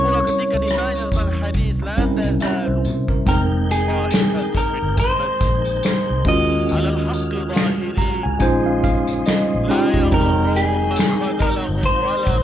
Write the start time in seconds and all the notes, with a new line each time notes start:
Already playing: C2 G3 C4 C#4 E4 A#4 C#5
0.27 muted fingered electric bass stroke, closed hi-hat
0.54 C#2
0.67 cross-stick, closed hi-hat
0.95 closed hi-hat
1.12 E2, kick, closed hi-hat
1.54 C2, kick, closed hi-hat
1.82 C#2
1.97 G3 C4 C#4 E4 A#4, kick, closed hi-hat
2.22 C2, closed hi-hat
2.40 E5, cross-stick, closed hi-hat
2.66 C2 C5
2.85 C3, closed hi-hat
3.08 A#4, kick
3.26 F1 D#3 G#3 A#3 C4 D#4 A#4 G5, kick, closed hi-hat
3.71 G#4, closed hi-hat
4.11 snare, closed hi-hat
4.15 finger snap
4.38 closed hi-hat
4.55 A#4, muted fingered electric bass stroke, kick, closed hi-hat
4.82 G1
4.97 C5, kick, closed hi-hat
5.41 A#1, kick, closed hi-hat
5.65 closed hi-hat
5.83 finger snap, snare, closed hi-hat
6.11 C2
6.25 D#2 C#3 F#3 G#3 C#4 F4 F#4 A#4 D#5 F5, kick, open hi-hat
6.69 D#2, closed hi-hat
7.13 closed hi-hat
7.53 snare, closed hi-hat
7.57 finger snap
7.97 A#5, muted fingered electric bass stroke, kick, closed hi-hat
8.23 C#2 G#5
8.39 A#1 C#3 G#3 C#4 D#4 F4 C5 G#5, kick, closed hi-hat
8.66 F5
8.84 F5, kick, closed hi-hat
9.07 closed hi-hat
9.26 D#5, finger snap, muted fingered electric bass stroke, snare, closed hi-hat
9.54 A#1
9.68 G#3 C#4 D#4 F4 G4, closed hi-hat
9.94 E1, kick
10.11 F1 D#3 G#3 A#3 C4 D#4 A#4 G5, kick, closed hi-hat
10.56 G#4, closed hi-hat
10.96 snare, closed hi-hat
11.00 finger snap
11.24 closed hi-hat
11.40 A#4, muted fingered electric bass stroke, kick, closed hi-hat
11.69 G1
11.83 C5, kick, closed hi-hat
12.27 A#1, kick, closed hi-hat